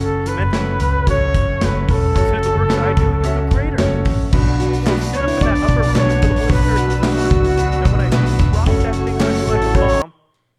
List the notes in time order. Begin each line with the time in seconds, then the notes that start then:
Already playing: F#1 C#3 F#3 A3 C#4 F#4 A4 C#5
0.01 A4
0.26 B4, closed hi-hat
0.40 F#1
0.52 C#4 F#4 A4 C#5, snare, clap, closed hi-hat
0.80 C#2, closed hi-hat
1.07 C#4 F#4 A4 C#5, kick, closed hi-hat
1.34 F#1, kick, closed hi-hat
1.60 F#1 C#4 F#4 A4 C#5, snare, clap, closed hi-hat
1.64 B4
1.88 E1 C#3 A4, kick, snare, open hi-hat
2.15 F#1 C#4 F#4 A4 C#5, kick, closed hi-hat
2.43 closed hi-hat
2.56 F#1
2.69 C#4 F#4 A4 B4, snare, clap, closed hi-hat
2.97 C#2, kick, closed hi-hat
3.24 C#4 F#4 A4 E5, closed hi-hat
3.51 F#1, kick, closed hi-hat
3.78 F#1 C#4 F#4 A4 C#5, snare, clap, closed hi-hat
4.05 A1, kick, snare, open hi-hat
4.32 B1 B2 B3 D4 F#4 B4 F#5, kick, crash
4.46 open hi-hat
4.60 F#4, hi-hat pedal, open hi-hat
4.73 hi-hat pedal, open hi-hat
4.86 B3 D4 F#4 B4, snare, clap, hi-hat pedal, open hi-hat
5.00 hi-hat pedal, open hi-hat
5.13 C#2 C#5, hi-hat pedal, open hi-hat
5.27 E4, hi-hat pedal, open hi-hat
5.41 B3 D4 F#4 D5, kick, hi-hat pedal, open hi-hat
5.55 hi-hat pedal, open hi-hat
5.68 B1 D4, kick, hi-hat pedal, open hi-hat
5.82 hi-hat pedal, open hi-hat
5.95 B1 B3 D4 F#4 B4 C#5, snare, clap, hi-hat pedal, open hi-hat
6.09 hi-hat pedal, open hi-hat
6.22 A1, kick, snare, hi-hat pedal, open hi-hat
6.36 hi-hat pedal, open hi-hat
6.49 B1 B3 D4 F#4 B4 E6, kick, hi-hat pedal, open hi-hat
6.63 hi-hat pedal, open hi-hat
6.76 F#4, hi-hat pedal, open hi-hat
6.90 hi-hat pedal, open hi-hat
7.03 B3 D4 F#4 B4, snare, clap, hi-hat pedal, open hi-hat
7.17 hi-hat pedal, open hi-hat
7.30 C#2, kick, hi-hat pedal, open hi-hat
7.44 E4, hi-hat pedal, open hi-hat
7.58 B3 D4 F#4 B4, hi-hat pedal, open hi-hat
7.72 hi-hat pedal
7.85 B1, kick, hi-hat pedal, open hi-hat
7.99 B3, open hi-hat
8.12 B1 B3 D4 F#4 B4, snare, clap, hi-hat pedal, open hi-hat
8.26 hi-hat pedal, open hi-hat
8.39 E1 D4, kick, snare, hi-hat pedal, open hi-hat
8.53 hi-hat pedal, open hi-hat
8.66 F#1 C#3 F#3 A3 C#4 F#4 A4 C#5 C#6, kick, hi-hat pedal, open hi-hat
8.80 hi-hat pedal
8.93 F#4, hi-hat pedal, open hi-hat
9.07 open hi-hat
9.20 A3 C#4 F#4 A4, snare, clap, hi-hat pedal, open hi-hat
9.34 hi-hat pedal, open hi-hat
9.47 A1 A4, hi-hat pedal, open hi-hat
9.61 E4, hi-hat pedal, open hi-hat
9.75 A3 C#4 F#4 A4 C#5, kick, hi-hat pedal, open hi-hat
9.88 hi-hat pedal, open hi-hat